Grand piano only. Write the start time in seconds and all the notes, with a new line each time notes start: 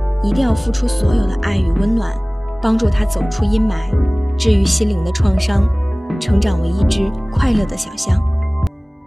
Already playing: A3 C4 D4 F4 G4
0.32 C4 A4
0.50 D4 B4
0.86 E4 C5
0.99 G#3 A#3
1.04 C#4 E4
1.08 B3 F#4
2.85 D#5
3.03 E5
3.21 F#5
3.39 G#5
3.57 B5
3.89 G#3 B3
3.93 C#4 D#4
3.98 F#4
6.10 A#3 F#4
6.29 B3 G#4
6.47 D#4 B4
6.65 F#4 D#5
6.78 A3 C4
6.83 D4 E4
6.88 G4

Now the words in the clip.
一定要付出所有的爱与温暖，帮助她走出阴霾，治愈心灵的创伤，成长为一只快乐的小象。